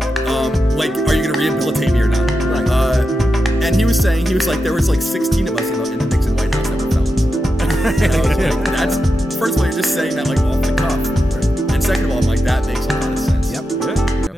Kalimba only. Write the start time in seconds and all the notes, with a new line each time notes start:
0.16 G4
0.28 C4
0.43 A3
0.54 A3
0.96 E4
1.08 A3
1.34 C4
1.49 C4
2.01 A3
2.28 G4
2.40 C4
2.55 A3
2.67 A3
3.08 E4
3.20 A3
3.47 C4
3.62 C4
4.15 A3
4.41 G4
4.53 C4
4.67 A3
4.78 A3
5.20 E4
5.31 A3
5.58 C4
5.74 C4
6.26 A3
6.53 G4
6.65 C4
6.80 A3
6.91 A3
7.33 E4
7.44 A3
7.71 C4
7.86 C4
8.39 A3
8.66 G4
8.78 C4
8.92 A3
9.04 A3
9.45 E4
9.57 A3
9.83 C4
9.98 C4
10.52 A3
10.78 G4
10.90 C4
11.04 A3
11.16 A3
11.58 E4
11.69 A3
11.96 C4
12.11 C4
12.64 A3
12.90 G4
13.02 C4
13.17 A3
13.28 A3
13.70 E4
13.81 B3
13.96 D4
14.07 C4
14.23 E4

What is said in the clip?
Um, like, are you going to rehabilitate me or not? Right. Uh, And he was saying he was like, there was like 16 of us in the in the Nixon White House that were felons, and I was like, that's. First of all, you're just saying that like off the cuff, Right. And second of all, I'm like, that makes a lot of sense. Yep. Yeah. You know?